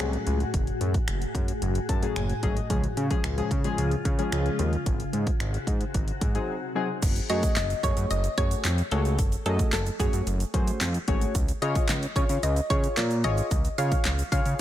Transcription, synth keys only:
0.00 0.39 F#3 loud
0.00 0.39 A3 medium
0.00 0.39 C#4 medium
0.00 0.39 G#4 loud
1.89 2.14 A5 medium
2.02 2.22 F#3 medium
2.02 2.22 A3 medium
2.02 2.22 C#4 medium
2.02 2.22 G#4 medium
2.16 2.41 G#5 medium
2.43 2.56 F#3 medium
2.43 2.56 A3 medium
2.43 2.56 C#4 medium
2.43 2.56 G#4 loud
2.43 2.68 D#5 medium
2.70 2.83 F3 medium
2.70 2.83 G#3 medium
2.70 2.83 C#4 medium
2.70 2.83 G#4 loud
2.97 3.04 C#4 loud
2.97 3.04 G#4 loud
3.10 3.24 F3 medium
3.10 3.24 G#3 medium
3.10 3.24 C#4 medium
3.10 3.24 G#4 loud
3.37 3.51 F3 medium
3.37 3.51 G#3 medium
3.37 3.51 C#4 medium
3.37 3.51 G#4 loud
3.64 3.91 F3 loud
3.64 3.91 G#3 medium
3.64 3.91 C#4 medium
3.64 3.91 G#4 loud
4.18 4.71 F3 loud
4.18 4.71 G#3 medium
4.18 4.71 C#4 medium
4.18 4.71 G#4 loud
6.35 6.55 F#3 medium
6.35 6.55 C4 medium
6.35 6.55 D#4 medium
6.35 6.55 G#4 medium
6.75 6.89 F#3 loud
6.75 6.89 C4 medium
6.75 6.89 D#4 medium
6.75 6.89 G#4 loud
7.29 7.56 A3 medium
7.29 7.56 C#4 medium
7.29 7.56 F#4 medium
7.29 7.56 G#4 medium
7.29 7.56 C#5 loud
7.83 8.10 A3 medium
7.83 8.10 C#4 medium
7.83 8.10 F#4 medium
7.83 8.10 G#4 medium
7.83 8.10 C#5 medium
8.37 8.64 A3 medium
8.37 8.64 C#4 medium
8.37 8.64 F#4 medium
8.37 8.64 G#4 medium
8.37 8.64 C#5 medium
8.92 9.18 A3 medium
8.92 9.18 C#4 medium
8.92 9.18 F#4 medium
8.92 9.18 G#4 medium
8.92 9.18 C#5 medium
9.46 9.72 A3 medium
9.46 9.72 C#4 medium
9.46 9.72 F#4 medium
9.46 9.72 G#4 medium
9.46 9.72 D#5 medium
10.00 10.26 A3 medium
10.00 10.26 C#4 medium
10.00 10.26 F#4 medium
10.00 10.26 G#4 medium
10.00 10.26 C#5 loud
10.54 10.80 A3 medium
10.54 10.80 C#4 medium
10.54 10.80 F#4 medium
10.54 10.80 G#4 medium
10.54 10.80 C5 medium
11.08 11.34 A3 medium
11.08 11.34 C#4 medium
11.08 11.34 F#4 medium
11.08 11.34 G#4 medium
11.08 11.34 C#5 loud
11.62 11.88 F4 loud
11.62 11.88 G#4 medium
11.62 11.88 C#5 loud
12.16 12.42 F4 medium
12.16 12.42 G#4 medium
12.16 12.42 C#5 medium
12.70 12.96 F4 medium
12.70 12.96 G#4 medium
12.70 12.96 C#5 medium
13.24 13.50 F4 medium
13.24 13.50 G#4 medium
13.24 13.51 C#5 medium
13.78 14.04 F4 medium
13.78 14.04 G#4 medium
13.78 14.05 C#5 medium
14.32 14.58 F4 medium
14.32 14.58 G#4 medium
14.32 14.59 C#5 medium

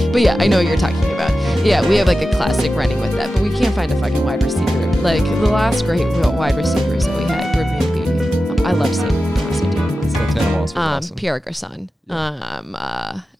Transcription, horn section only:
0.64 0.75 G3 medium
0.64 0.75 A#3 medium
0.64 0.75 F4 medium
0.64 0.75 A#4 medium
1.43 1.53 G3 medium
1.43 1.53 A#3 medium
1.43 1.53 F4 medium
1.43 1.53 A#4 medium
1.82 2.04 G3 medium
1.82 2.04 A#3 loud
1.82 2.04 F4 loud
1.82 2.04 A#4 loud
8.98 9.08 D3 medium
8.98 9.08 A#3 medium
8.98 9.08 B3 medium
8.98 9.08 A#4 loud
9.76 9.86 G#3 medium
9.76 9.86 B3 medium
9.76 9.86 D4 medium
9.76 9.86 B4 medium
10.14 10.31 G#3 medium
10.14 10.31 B3 medium
10.14 10.30 D4 medium
10.14 10.31 B4 loud
10.39 10.58 G3 medium
10.39 10.58 A#3 medium
10.39 10.58 F4 medium
10.39 10.58 A#4 loud

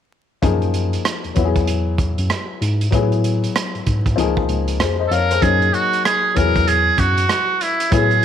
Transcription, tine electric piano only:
0.43 0.96 F#2 medium
1.24 1.29 E2 soft
1.37 2.14 E2 medium
2.18 2.28 F#2 medium
2.62 2.88 G#2 medium
2.92 3.45 A2 medium
3.75 3.79 G#2 soft
3.87 4.13 G#2 medium
4.17 4.44 C#2 medium
4.48 4.80 C#2 medium
4.79 5.06 F2 medium
5.11 5.37 F2 medium
5.42 5.69 F#2 medium
6.37 6.89 E2 medium
6.98 7.25 F#2 medium
7.92 8.19 A2 medium

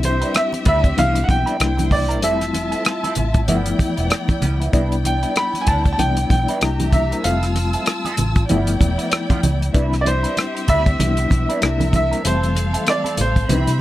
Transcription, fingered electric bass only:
0.00 0.22 C2 medium
0.66 0.91 D2 medium
0.98 1.22 C2 medium
1.29 1.43 B1 medium
1.60 2.23 C2 medium
2.23 2.73 F1 loud
3.17 3.48 A1 medium
3.48 3.73 G1 medium
3.80 muted fingered electric bass stroke soft
3.98 4.08 E1 medium
4.43 4.67 C#2 medium
4.74 5.23 C2 medium
5.68 5.93 D2 medium
5.99 6.24 C2 medium
6.30 6.45 B1 medium
6.62 7.11 C2 medium
7.25 7.74 F1 medium
8.19 8.43 A1 medium
8.50 8.74 G1 medium
8.81 8.95 E1 medium
9.44 9.68 C#2 medium
9.75 10.24 C2 medium
10.69 10.93 D2 medium
11.00 11.25 C2 medium
11.31 11.45 B1 medium
11.63 12.12 C2 medium
12.25 12.74 F1 medium
13.19 13.43 A1 medium
13.50 13.64 C2 medium
13.68 13.78 C3 medium

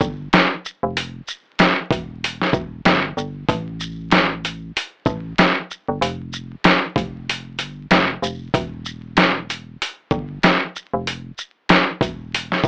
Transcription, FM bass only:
0.01 0.28 G1 medium
0.83 1.21 F1 loud
1.91 2.44 E1 loud
2.53 2.80 E1 loud
2.85 3.12 G1 loud
3.17 3.44 G1 medium
3.49 4.71 A1 loud
5.06 5.33 A1 medium
5.88 5.99 G1 medium
6.01 6.55 F1 loud
6.96 7.61 F1 loud
7.59 7.86 G1 medium
7.91 8.17 F1 medium
8.22 8.49 F1 medium
8.54 9.76 E1 loud
10.11 10.38 G1 medium
10.93 11.31 F1 loud
12.01 12.54 E1 medium
12.64 12.67 E1 loud

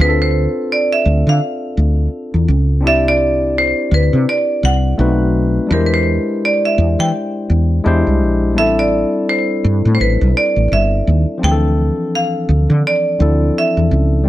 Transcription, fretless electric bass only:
0.00 0.46 D2 medium
1.06 1.23 D2 medium
1.27 1.39 D3 medium
1.77 2.07 D2 medium
2.34 2.46 E2 medium
2.48 2.83 C#2 medium
2.83 3.72 C2 medium
3.91 4.09 D2 medium
4.13 4.25 C3 medium
4.63 4.92 C2 medium
4.99 5.58 B1 medium
5.71 6.17 E2 medium
6.78 6.95 E2 medium
6.99 7.11 E3 medium
7.50 7.79 E2 medium
7.86 8.02 E2 medium
8.07 8.22 C2 medium
8.22 8.57 A#1 medium
8.57 9.03 A1 medium
9.64 9.81 G2 medium
9.85 9.97 A2 medium
10.00 10.17 A1 medium
10.21 10.33 B1 medium
10.56 10.68 A1 medium
10.72 11.00 G1 medium
11.07 11.24 D#2 medium
11.43 11.89 D2 medium
12.49 12.66 D2 medium
12.70 12.82 D3 medium
13.20 13.49 D2 medium
13.77 13.89 E2 medium
13.91 14.27 C#2 medium

